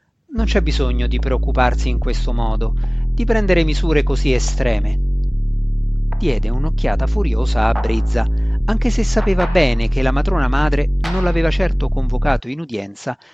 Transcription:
0.37 2.00 A1 medium
1.19 finger snap medium
2.01 3.43 E1 medium
2.84 finger snap medium
3.45 5.28 F#1 medium
4.48 finger snap medium
5.30 6.93 D1 medium
6.12 finger snap medium
6.94 8.57 A1 medium
7.77 finger snap medium
7.77 clap loud
8.59 10.01 E1 medium
9.21 clap soft
9.41 finger snap medium
9.41 clap loud
10.03 11.86 F#1 medium
11.05 finger snap medium
11.05 clap loud
11.88 12.40 D1 medium

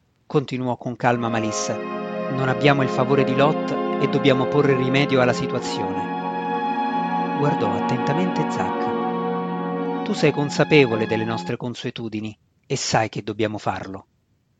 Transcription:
1.07 5.55 F1 soft
1.07 5.55 F2 soft
1.07 5.56 F2 medium
1.07 5.55 G#3 soft
1.07 5.55 C4 soft
1.07 5.55 F4 soft
1.07 5.56 C5 soft
1.07 3.32 D#5 soft
3.35 4.10 F5 soft
4.10 5.22 C5 soft
5.58 9.93 F1 soft
5.58 10.12 F2 medium
5.58 9.93 F2 medium
5.58 9.92 A#3 soft
5.58 9.92 C#4 soft
5.58 9.93 F#4 soft
5.58 9.93 A#4 soft
5.58 7.83 G#5 medium
7.87 8.62 G#5 soft
8.64 9.40 F#5 soft
9.78 10.14 F#5 soft
10.16 10.78 F1 soft
10.16 10.78 F2 soft
10.16 11.49 F2 medium
10.16 11.49 G#5 soft
10.92 11.49 G#3 soft
10.92 11.49 C4 soft
10.92 11.49 F4 soft
10.92 11.49 C5 soft

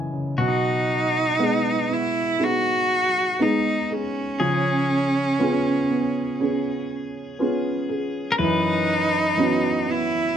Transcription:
0.00 0.34 F#2 soft
0.00 0.13 C#3 soft
0.00 0.37 E3 soft
0.00 0.35 A#3 soft
0.00 0.36 C#4 soft
0.00 0.40 D#5 soft
0.00 0.41 E5 soft
0.00 0.35 G#5 soft
0.13 0.38 C#3 soft
0.38 4.36 B2 medium
0.38 4.40 F#3 medium
0.38 4.52 F#4 medium
0.43 1.94 D#4 medium
1.39 2.37 G#3 soft
1.39 1.88 B3 medium
1.39 2.37 B3 soft
1.39 2.39 G#4 medium
1.39 2.37 D#5 soft
1.90 2.38 B3 medium
1.90 2.44 E4 medium
2.39 3.38 B3 medium
2.39 3.39 D#4 medium
2.39 3.44 F#4 loud
2.39 3.39 G#4 medium
3.39 4.37 G#3 soft
3.39 4.37 B3 soft
3.39 4.50 B3 soft
3.39 4.37 D#4 soft
3.39 4.50 D#4 soft
3.39 3.95 D#4 medium
3.39 3.89 G#4 medium
3.90 6.91 C#4 medium
3.90 4.50 G#4 medium
4.40 8.34 C#3 medium
4.40 8.38 F3 medium
4.40 8.43 G#4 medium
5.39 6.36 B3 soft
5.39 5.88 B3 medium
5.39 6.36 C#4 soft
5.39 6.39 C#4 medium
5.39 6.37 F4 medium
5.39 6.40 G#4 medium
5.90 6.38 B3 medium
6.40 7.38 B3 medium
6.40 7.38 C#4 medium
6.40 7.39 G#4 medium
7.39 8.35 B3 soft
7.39 8.49 B3 soft
7.39 8.36 C#4 soft
7.39 8.49 C#4 medium
7.39 8.36 F4 soft
7.39 7.88 G#4 medium
7.89 8.49 G#4 medium
8.32 8.38 A#4 medium
8.38 10.36 F#2 medium
8.38 10.36 E3 medium
8.38 9.92 D#4 medium
8.38 10.36 B4 loud
9.37 10.34 E3 soft
9.37 10.34 F#3 soft
9.37 10.34 B3 soft
9.37 9.86 B3 medium
9.37 10.36 C#4 medium
9.37 10.36 F#4 medium
9.88 10.36 B3 medium
9.88 10.36 E4 medium

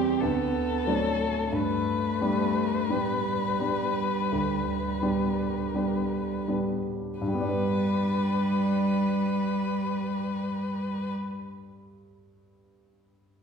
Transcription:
0.00 0.24 E2 soft
0.00 0.18 G3 soft
0.00 0.17 B3 soft
0.00 0.23 C4 medium
0.00 0.18 G4 soft
0.00 0.22 G4 soft
0.21 0.84 D2 soft
0.21 0.90 B3 soft
0.21 1.54 A4 soft
0.87 1.49 F#3 soft
0.87 1.54 A3 soft
0.87 1.49 C4 soft
0.87 1.50 D4 soft
1.52 2.18 G2 soft
1.52 2.92 A3 medium
1.52 6.48 B4 soft
2.21 2.86 G3 soft
2.21 2.86 B3 soft
2.21 2.86 D4 soft
2.89 3.55 G3 soft
2.89 6.49 G3 soft
2.89 3.56 B3 soft
2.89 3.56 D4 soft
3.60 4.26 G3 soft
3.60 4.26 B3 soft
3.60 4.27 D4 soft
4.32 5.00 D2 soft
5.02 5.70 G3 soft
5.02 5.70 B3 soft
5.02 5.70 D4 soft
5.74 6.44 G3 soft
5.74 6.45 B3 soft
5.74 6.45 D4 soft
6.48 7.16 G3 soft
6.48 7.16 B3 soft
6.48 7.16 D4 soft
7.20 11.12 G2 soft
7.20 11.12 G3 soft
7.20 11.11 B4 soft
7.28 11.19 G3 soft
7.34 11.25 B3 soft
7.41 11.32 D4 soft
7.49 11.40 B4 soft

